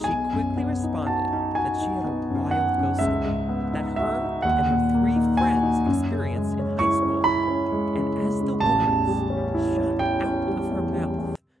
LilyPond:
<<
  \new Staff \with { instrumentName = "Grand piano" } { \time 6/8 \key b \mixolydian \tempo 4. = 43 gis''4 a''8 gis''4 fis''8 | e''4 e''8 fis''4 gis''8~ | gis''4 cis'''8 b''4. | a''4. g''8 r4 | }
  \new Staff \with { instrumentName = "Grand piano" } { \time 6/8 \key b \mixolydian b,,16 fis,16 b16 dis'16 fis'16 dis'16 fis'16 dis'16 b16 fis,16 b16 fis,16 | cis,16 gis,16 b16 dis'16 fis'16 dis'16 dis,16 ais,16 ais16 dis'16 fis'16 dis'16 | fis,16 cis16 gis16 cis'16 e'16 cis'16 e'16 cis'16 gis16 cis16 gis16 cis16 | a,,16 e,16 g16 cis'16 e'16 cis'16 e'16 cis'16 g16 e,16 g16 e,16 | }
>>